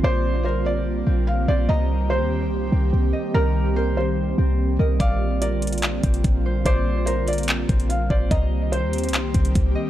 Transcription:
Already playing: D3 G3 A#3 C4 F4 A#4 C5
0.04 A#1 C5 D5
0.45 A#4 C5
0.66 D5
1.06 A#1 C4
1.27 F5
1.48 A#1 C5 D5
1.69 C2 D#3 G4 D#5 A#5
2.10 C5
2.21 D#2
2.46 C2
2.72 C2 C4
2.93 C2
3.13 D#5
3.34 C2 A#4 A#5
3.76 A#4 C5
3.97 C5
4.38 C2 C4
4.79 C2 A#4 D#5
5.00 A#1 D3 A#3 F4 D5 F5, kick, closed hi-hat
5.42 A#4 D5, closed hi-hat
5.62 closed hi-hat
5.67 closed hi-hat
5.73 closed hi-hat
5.78 closed hi-hat
5.82 clap, closed hi-hat
6.03 A#1 C4, kick, closed hi-hat
6.14 closed hi-hat
6.24 A#1, kick, closed hi-hat
6.46 C5
6.65 A#1 C5 D5, kick, closed hi-hat
7.06 A#4 C5, closed hi-hat
7.28 D5, closed hi-hat
7.33 closed hi-hat
7.38 closed hi-hat
7.43 closed hi-hat
7.48 clap, closed hi-hat
7.69 A#1 C4, kick, closed hi-hat
7.80 closed hi-hat
7.89 F5, closed hi-hat
8.10 A#1 C5 D5, kick
8.31 C2 D#3 G3 A#3 C4 G4 D#5 A#5, kick, closed hi-hat
8.72 C5, closed hi-hat
8.83 D#2
8.93 closed hi-hat
8.98 closed hi-hat
9.04 closed hi-hat
9.09 C2, closed hi-hat
9.13 clap, closed hi-hat
9.34 C2 C4, kick, closed hi-hat
9.45 closed hi-hat
9.55 C2, kick, closed hi-hat
9.75 D#5

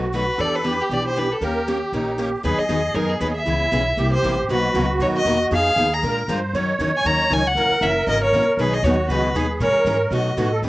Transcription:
Already playing: B1 F#4
0.14 B2 F#3 A3 D#4 F#4 B4
0.37 E2 E3 B3 D4 G4 A4 B4 D5
0.55 B4
0.64 E3 B3 D4 G4 B4
0.82 G4
0.89 B1 E3 B3 D4 G4 B4 D5
1.08 C5
1.16 E3 B3 D4 G4 B4
1.32 A4
1.41 D#2 D#3 A#3 C#4 G4 A#4
1.67 D#3 A#3 C#4 G4 A#4
1.92 A#1 D#3 A#3 C#4 D#4 G4 A#4
2.18 D#3 A#3 C#4 G4 A#4
2.43 D#2 D#3 F#3 B3 D#4 G#4 B4
2.58 D#5, muted upright bass stroke
2.69 E2 D#3 F#3 B3 D#4 G#4
2.94 F#2 D#3 F#3 B3 D#4 G#4 A#4
3.09 G#4
3.20 D#2 D#3 F#3 B3 D#4 G#4 B4
3.36 E5
3.46 C#2 C#3 E3 G#3 B3 C#4 E4 G#4
3.71 B1 C#3 E3 G#3 B3 C#4 E4 G#4
3.97 C2 C3 G3 A#3 E4 G4
4.13 C5
4.23 A1 C3 G3 A#3 E4 G4
4.49 B1 B2 D#3 F#3 A#3 B3 D#4 F#4 A#4 B4
4.74 C#2 B2 D#3 F#3 A#3 B3 D#4 F#4 A#4
4.99 D#2 B2 D#3 F#3 A#3 B3 D#4 F#4 A#4 C#5
5.17 D#5
5.25 E2 B2 D#3 F#3 A#3 B3 D#4 F#4 A#4
5.51 F2 F3 B3 D#4 G#4 F5
5.76 D#2 F3 B3 D#4 G#4
5.94 A#5
6.03 A#2 F3 G#3 D4 F4 A#4
6.28 G2 F3 G#3 D4 F4 A#4 C5
6.53 F#2 D#3 F#3 C#4 D#4 A#4 C#5
6.79 E2 D#3 F#3 C#4 D#4 A#4
6.97 G#5
7.04 D#2 D#3 F#3 C#4 D#4 A#4 A#5
7.30 C#2 D#3 F#3 C#4 D#4 A#4 G#5
7.47 F#5
7.55 F#2 C#3 E3 F#3 A#3 C#4 E4 F#4 A#4
7.70 muted upright bass stroke
7.81 F#1 C#3 E3 F#3 A#3 C#4 E4 F#4 A#4 E5
8.07 G#1 C#3 E3 F#3 A#3 C#4 E4 F#4 A#4 D#5
8.24 C#5
8.32 A#1 C#3 E3 F#3 A#3 C#4 E4 F#4 A#4
8.47 muted upright bass stroke
8.57 B1 B2 D#3 F#3 B3 D#4 G#4 B4
8.73 D#5
8.83 D#2 B2 D#3 F#3 B3 D#4 F#4 G#4 C#5
9.08 C#2 B2 D#3 F#3 B3 D#4 G#4 B4
9.34 D#2 B2 D#3 F#3 B3 D#4 G#4
9.60 A#2 E3 G#3 C#4 G#4 A#4 C#5
9.74 muted upright bass stroke
9.85 G#2 E3 G#3 C#4 G#4 A#4
10.11 B2 F#3 A3 D#4 F#4 B4 D#5
10.36 A2 B2 F#3 A3 D#4 F#4 B4
10.52 A4
10.62 E2 E3 B3 D4 G4 B4

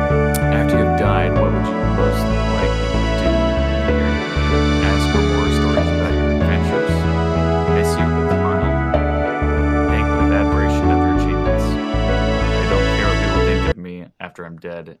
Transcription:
Already playing: D3 A3 D4 A4 B4 D5 F#5 D6
0.10 D2 A3 A4
0.41 D2 D4
0.72 E2 A3 F#4
1.04 G#1 D4
1.35 A1 A3 B4 C#5 E5 B5
1.68 E4
1.83 A1
1.98 A1 C#4 B4
2.30 A1 B4
2.61 A1 C#4 B4
2.94 A1 E4
3.25 B1 C#4 E4
3.57 C#2 E4
3.88 D2 D3 A4 B4 D5 F#5 D6
4.20 F#4
4.36 D2
4.51 D2 D4 A4
4.83 D2
5.14 D2 D4 G#4
5.46 D2 F#4
5.77 E2 D4 D5
6.09 D2 F#4
6.40 E2 E3 G#4 C#5 E5 F#5 B5
6.72 E4 B4
6.89 E2
7.04 E2 B3
7.36 E2 G#4
7.67 E2 B3 G#4
7.99 E2 E4
8.30 F#2 B3 E5
8.62 C#2 E4
8.93 D2 D3 A4 D5 D6
9.25 F#4 B4
9.42 D2
9.57 D2 D4
9.88 D2 A4
10.20 D2 D4 A4
10.52 D2 F#4
10.82 E2 D4 F#4
11.15 G#1 F#4
11.46 A1 A3 A4 B4 C#5 E5 B5
11.78 E4
11.94 A1
12.09 A1 C#4 B4
12.40 A1 B4
12.71 A1 C#4 B4
13.04 A1 E4
13.35 B1 C#4 A4
13.67 C#2 E4 B4

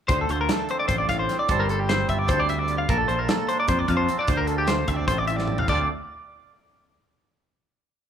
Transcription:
0.08 D2 D3 C5, kick, closed hi-hat
0.21 A4
0.29 D2 F4 C5, closed hi-hat
0.41 A#4
0.48 A3 A4, snare, closed hi-hat
0.69 C4 C5, closed hi-hat
0.80 D5
0.88 A1 F4 C5, kick, closed hi-hat
0.98 D5
1.08 A1 A2 F5, kick, snare, closed hi-hat
1.19 C5
1.29 C4, snare, closed hi-hat
1.39 D5
1.49 G1 G3 A4 C5, kick, closed hi-hat
1.60 A#4 C5
1.69 A4 C5, closed hi-hat
1.80 G4
1.89 C4 C5, snare, closed hi-hat
2.09 G1 F4 E5, kick, closed hi-hat
2.19 D5
2.28 D2 A4 C5, kick, closed hi-hat
2.39 C5 D5
2.49 D3 E5, closed hi-hat
2.59 D5
2.68 F4, closed hi-hat
2.78 F5
2.89 A#1 A#2 A4 A#4, kick, closed hi-hat
2.98 A4
3.08 A#1 F4 C5, closed hi-hat
3.19 A#4
3.29 A#3 A4, snare, closed hi-hat
3.49 D4 C5, closed hi-hat
3.60 D5
3.68 F2 F4 C5, kick, closed hi-hat
3.79 D5
3.88 F2 F3 F5, kick, closed hi-hat
3.97 C5
4.09 C4, closed hi-hat
4.19 D4 D5
4.28 D2 D3 C5, kick, closed hi-hat
4.32 C5
4.37 A#4
4.47 F4 A4, closed hi-hat
4.58 G4
4.67 A3 C5, snare, closed hi-hat
4.88 D2 C4 E5, kick, closed hi-hat
4.96 D5
5.08 A1 F4 C5, kick, closed hi-hat
5.18 D5
5.28 A2 E5, closed hi-hat
5.37 D5, snare
5.48 mid tom
5.52 C4
5.58 F5, floor tom
5.68 D2 D3 A3 C4 F4 C5 D5, kick, crash

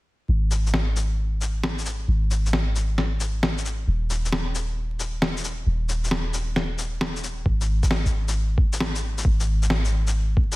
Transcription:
0.29 G#1
0.51 shaker
0.67 shaker
0.74 snare
0.96 shaker
1.41 shaker
1.64 snare
1.78 shaker
1.86 shaker
2.08 G#1
2.31 shaker
2.46 shaker
2.53 snare
2.76 shaker
2.98 snare
3.20 shaker
3.43 snare
3.58 shaker
3.65 shaker
3.88 D#1
4.10 shaker
4.25 shaker
4.32 snare
4.55 shaker
5.00 shaker
5.22 snare
5.37 shaker
5.44 shaker
5.66 D#1
5.89 shaker
6.04 shaker
6.11 snare
6.34 shaker
6.56 snare
6.78 shaker
7.01 snare
7.16 shaker
7.24 shaker
7.46 G#1, kick
7.61 shaker
7.83 kick, shaker
7.91 snare
8.06 kick, shaker
8.28 shaker
8.58 kick
8.73 shaker
8.80 snare
8.95 shaker
9.18 shaker
9.25 G#1, kick
9.40 shaker
9.63 shaker
9.70 snare
9.85 shaker
10.07 shaker
10.37 kick

